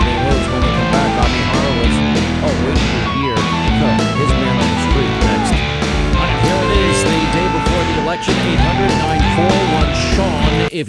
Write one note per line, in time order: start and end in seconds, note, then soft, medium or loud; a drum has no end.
0.00 0.58 E1 medium
0.00 0.60 E2 medium
0.00 0.61 B2 loud
0.00 0.61 E3 loud
0.00 0.16 A5 medium
0.00 kick loud
0.18 0.33 G5 loud
0.31 0.46 E5 loud
0.31 kick loud
0.31 snare loud
0.31 open hi-hat medium
0.48 0.61 D5 medium
0.62 1.19 A1 loud
0.62 1.22 A2 medium
0.62 1.22 E3 loud
0.62 1.23 A3 medium
0.62 0.80 D5 medium
0.62 kick loud
0.78 0.95 C5 medium
0.93 1.10 A4 medium
0.93 snare loud
0.93 open hi-hat medium
1.09 1.25 G4 loud
1.22 1.80 E1 medium
1.22 1.83 E2 medium
1.22 1.84 B2 loud
1.22 1.84 E3 medium
1.22 1.53 E4 medium
1.22 kick loud
1.22 crash loud
1.54 1.83 E4 loud
1.54 snare loud
1.84 2.12 D2 medium
1.84 2.14 D3 medium
1.84 2.14 A3 loud
1.84 2.14 D4 loud
1.84 kick loud
2.15 2.72 E1 medium
2.15 2.75 E2 medium
2.15 2.75 B2 medium
2.15 2.76 E3 medium
2.15 snare loud
2.15 open hi-hat medium
2.46 snare medium
2.59 floor tom medium
2.76 3.04 A1 medium
2.76 3.06 A2 loud
2.76 3.06 E3 medium
2.76 3.07 A3 loud
2.76 kick loud
2.76 snare loud
2.76 crash loud
3.06 3.21 C#6 loud
3.06 muted picked electric bass stroke soft
3.06 muted overdriven electric guitar stroke medium
3.23 3.41 B5 medium
3.36 3.65 E2 loud
3.36 3.66 E3 loud
3.36 3.67 B3 loud
3.36 3.67 E4 loud
3.36 3.56 C#6 loud
3.36 snare loud
3.36 open hi-hat medium
3.55 3.68 A5 medium
3.67 3.96 A1 medium
3.67 3.96 A2 medium
3.67 3.98 E3 loud
3.67 3.98 A3 loud
3.67 kick loud
3.71 3.84 F#5 medium
3.85 3.98 A5 loud
3.97 4.26 A1 medium
3.97 4.22 A2 medium
3.97 4.23 E3 medium
3.97 4.13 E5 loud
3.97 snare loud
3.97 open hi-hat medium
4.15 4.33 C#5 loud
4.28 4.58 C2 loud
4.28 4.58 C3 medium
4.28 4.58 G3 medium
4.28 4.59 C4 medium
4.28 4.48 E5 medium
4.28 kick loud
4.47 4.60 B4 loud
4.58 4.88 E2 medium
4.58 4.89 E3 medium
4.58 4.89 B3 loud
4.58 4.89 E4 medium
4.58 4.75 A4 loud
4.58 snare loud
4.58 open hi-hat medium
4.77 4.84 E4 medium
4.77 4.83 G4 medium
4.77 4.96 B4 medium
4.90 5.48 A1 medium
4.90 5.53 A2 medium
4.90 5.54 E3 loud
4.90 5.54 A3 loud
4.90 kick loud
4.95 5.22 F#4 medium
5.21 5.53 A4 loud
5.21 kick loud
5.21 snare loud
5.21 open hi-hat medium
5.52 6.10 D2 loud
5.52 6.13 D3 loud
5.52 6.13 A3 loud
5.52 6.13 D4 loud
5.52 kick loud
5.82 snare loud
5.82 open hi-hat medium
6.13 6.71 A1 medium
6.13 6.74 A2 medium
6.13 6.74 E3 loud
6.13 6.74 A3 loud
6.13 6.28 C5 loud
6.13 kick loud
6.29 6.37 D4 medium
6.29 6.37 F#4 medium
6.29 6.59 A4 medium
6.43 snare loud
6.43 open hi-hat medium
6.62 7.09 C5 loud
6.74 7.03 G2 loud
6.74 7.04 G3 loud
6.74 7.04 D4 medium
6.74 7.05 G4 loud
6.74 kick loud
7.04 7.62 A1 loud
7.04 7.66 A2 medium
7.04 8.25 A4 loud
7.04 snare loud
7.04 open hi-hat medium
7.08 7.67 E3 loud
7.08 7.67 A3 loud
7.66 7.95 E1 loud
7.66 7.97 E2 medium
7.66 7.97 B2 loud
7.66 7.98 E3 loud
7.66 kick loud
7.66 snare loud
7.66 crash loud
7.97 muted picked electric bass stroke soft
7.97 muted overdriven electric guitar stroke medium
8.27 8.57 B1 loud
8.27 8.57 B2 medium
8.27 8.58 F#3 loud
8.27 8.58 B3 loud
8.27 snare loud
8.27 open hi-hat medium
8.58 8.87 E1 loud
8.58 8.88 E2 loud
8.58 8.88 B2 loud
8.58 8.89 E3 loud
8.58 8.73 A5 loud
8.58 kick loud
8.75 8.91 G5 loud
8.89 9.18 E1 medium
8.89 9.14 E2 medium
8.89 9.14 B2 medium
8.89 9.07 A5 loud
8.89 snare loud
8.89 open hi-hat medium
9.05 9.19 G5 medium
9.19 9.48 G1 medium
9.19 9.50 G2 medium
9.19 9.49 D3 loud
9.19 9.50 G3 loud
9.19 9.35 A5 loud
9.19 kick loud
9.36 9.50 G5 medium
9.49 9.79 B1 loud
9.49 9.79 B2 medium
9.49 9.81 F#3 medium
9.49 9.81 B3 loud
9.49 9.66 A5 loud
9.49 snare loud
9.49 open hi-hat medium
9.67 9.80 G5 loud
9.80 10.39 E1 loud
9.80 10.41 E2 medium
9.80 10.40 B2 loud
9.80 10.41 E3 loud
9.80 10.11 E5 loud
9.80 kick loud
10.12 kick loud
10.12 snare loud
10.12 open hi-hat medium
10.40 10.68 A1 loud
10.40 10.68 A2 medium
10.40 10.68 E3 medium
10.40 10.68 A3 loud
10.40 kick loud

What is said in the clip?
being with us. When we come back, Ami Horowitz. Oh, wait till you hear his man on the street next. All right, here it is, the day before the election, 800 941 Sean. If